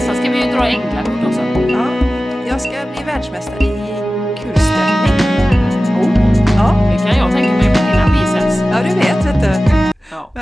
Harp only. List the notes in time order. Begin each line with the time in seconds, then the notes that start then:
4.74 F#3
4.88 G#3
5.20 B3
5.38 F#3
5.51 D#4
6.15 B3
6.47 F#3
6.79 G#3
7.29 F#3
7.43 G#3
7.75 B3
7.93 F#3
8.07 D#4
8.71 B3
9.02 F#3
9.34 G#3
9.84 F#3